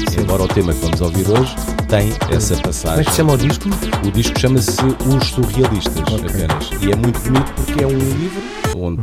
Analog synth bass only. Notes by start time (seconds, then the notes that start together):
0.29 A1
0.39 A1
0.71 C2
0.82 C2
1.14 A2
1.25 A2
1.57 A1
1.68 A1
2.00 G1
2.11 G1
2.43 B1
2.54 B1
2.86 G1
2.96 G1
3.29 G1
3.39 G1
3.71 G1
3.82 G1
4.14 B1
4.25 B1
4.57 G2
4.68 G2
5.00 G1
5.11 G1
5.43 G1
5.54 G1
5.86 B1
5.96 B1
6.29 G1
6.39 G1
6.71 G1
6.82 G1
7.14 G1
7.25 G1
7.57 B1
7.68 B1
8.00 G2
8.11 G2